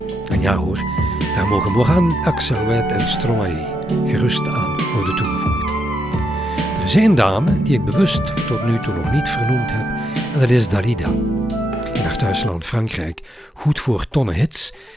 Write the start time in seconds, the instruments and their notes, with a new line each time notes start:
Already playing: 808-style bass A1, fm electric piano C3 G3 A3 B3 E4, analog synth pad C3 G3 B3 A4
0.09 closed hi-hat
0.30 808-style bass D2, fm electric piano D3 F#3 A3 C4 F#4, analog synth pad F#3 D4, kick, closed hi-hat
0.75 soft synth lead B5, closed hi-hat
0.98 808-style bass D2, kick
1.21 soft synth lead A5, snare, closed hi-hat
1.44 soft synth lead C6
1.66 soft synth lead B5, closed hi-hat
1.88 808-style bass D2, kick
2.10 soft synth lead A5, closed hi-hat
2.33 soft synth lead G5
2.55 synth bell A4, soft synth lead F#5, closed hi-hat
2.99 snare, closed hi-hat
3.09 soft synth lead G5
3.18 soft synth lead F#5
3.27 soft synth lead E5
3.36 soft synth lead F#5
3.45 closed hi-hat
3.88 fm electric piano D3 F#3 A3 C4 F#4, closed hi-hat
4.33 soft synth lead D6, closed hi-hat
4.79 soft synth lead C6, snare, closed hi-hat
5.01 soft synth lead E6
5.24 soft synth lead D6, closed hi-hat
5.46 808-style bass D2, kick
5.63 soft synth lead B5
5.68 synth bell C5, soft synth lead C6, closed hi-hat
5.91 soft synth lead B5
6.13 808-style bass D2, soft synth lead A5, kick, closed hi-hat
6.57 synth bell D5, snare, closed hi-hat
7.03 closed hi-hat
7.46 808-style bass G1, analog synth pad B2 A3 D4, fm electric piano B2 D3 F#3 G3 A3, kick, closed hi-hat
7.92 soft synth lead D5, closed hi-hat
8.14 808-style bass G1, kick
8.37 snare, closed hi-hat
8.60 soft synth lead F#5
8.83 closed hi-hat
9.04 808-style bass G1, soft synth lead G5, kick
9.27 analog synth pad B4, closed hi-hat
9.71 closed hi-hat
10.15 snare, closed hi-hat
10.61 closed hi-hat
11.05 808-style bass A1, fm electric piano C3 G3 A3 B3 E4, analog synth pad C3 A3 G4, closed hi-hat
11.50 soft synth lead E5, closed hi-hat
11.73 cross-stick
11.95 soft synth lead G5, snare, closed hi-hat
12.41 closed hi-hat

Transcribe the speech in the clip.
En ja hoor, daar mogen Moran, Axel en Stromae gerust aan worden toegevoegd. Er één dame die ik bewust tot nu toe nog niet vernoemd heb, en dat is Dalida. In haar thuisland Frankrijk goed voor tonnen hits